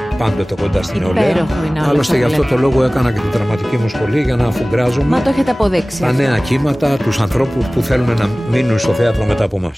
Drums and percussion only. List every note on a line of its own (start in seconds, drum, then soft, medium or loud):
0.12 kick medium
0.12 closed hi-hat medium
0.27 closed hi-hat medium
0.27 cowbell medium
0.43 closed hi-hat soft
0.58 snare soft
0.58 closed hi-hat medium
0.73 kick loud
0.73 closed hi-hat medium
0.88 cowbell medium
1.20 snare medium
1.35 snare loud
1.49 kick loud
1.49 closed hi-hat loud
1.49 cowbell medium
1.65 closed hi-hat soft
1.80 closed hi-hat medium
1.96 snare soft
1.96 closed hi-hat medium
2.11 snare loud
2.11 cowbell medium
2.26 closed hi-hat soft
2.41 kick medium
2.41 closed hi-hat medium
2.57 closed hi-hat medium
2.72 kick medium
2.72 closed hi-hat medium
2.72 cowbell medium
2.88 snare soft
2.88 closed hi-hat soft
3.03 kick loud
3.03 closed hi-hat medium
3.18 snare soft
3.18 closed hi-hat medium
3.33 snare loud
3.33 cowbell loud
3.48 snare soft
3.48 closed hi-hat soft
3.64 open hi-hat medium
3.79 snare soft
3.79 closed hi-hat soft
3.94 closed hi-hat medium
3.94 cowbell medium
4.10 snare soft
4.10 closed hi-hat soft
4.24 kick medium
4.24 closed hi-hat medium
4.39 kick medium
4.39 closed hi-hat soft
4.55 snare loud
4.55 cowbell medium
4.70 closed hi-hat soft
4.86 closed hi-hat medium
5.01 kick loud
5.01 closed hi-hat soft
5.16 closed hi-hat loud
5.16 cowbell medium
5.32 closed hi-hat soft
5.47 snare soft
5.47 closed hi-hat medium
5.62 kick medium
5.62 closed hi-hat medium
5.77 snare loud
5.77 cowbell loud
5.93 snare soft
5.93 closed hi-hat soft
6.08 open hi-hat medium
6.24 closed hi-hat medium
6.38 kick loud
6.38 closed hi-hat medium
6.38 cowbell medium
6.54 closed hi-hat soft
6.69 closed hi-hat medium
6.85 snare soft
6.85 closed hi-hat medium
7.00 snare loud
7.00 cowbell medium
7.15 closed hi-hat soft
7.30 kick loud
7.30 closed hi-hat medium
7.46 closed hi-hat medium
7.61 kick medium
7.61 closed hi-hat medium
7.61 cowbell medium
7.76 snare soft
7.76 closed hi-hat soft
7.92 kick medium
7.92 closed hi-hat medium
8.07 snare soft
8.07 closed hi-hat medium
8.22 snare loud
8.22 cowbell loud
8.38 snare soft
8.38 closed hi-hat soft
8.53 open hi-hat medium
8.68 snare soft
8.68 closed hi-hat medium
8.84 closed hi-hat medium
8.84 cowbell medium
8.99 snare soft
8.99 closed hi-hat soft
9.14 kick medium
9.14 closed hi-hat medium
9.29 kick medium
9.29 closed hi-hat medium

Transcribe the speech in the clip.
πάντοτε κοντά στην νεολαία. Υπέροχο είναι όλα Άλλωστε αυτά γι' που αυτό λέτε. το λόγο έκανα και την δραματική μου σχολή για να αφουγκράζομαι Μα το έχετε αποδείξει. τα αυτό. νέα κύματα, τους ανθρώπους που θέλουν να μείνουν στο θέατρο μετά από εμάς.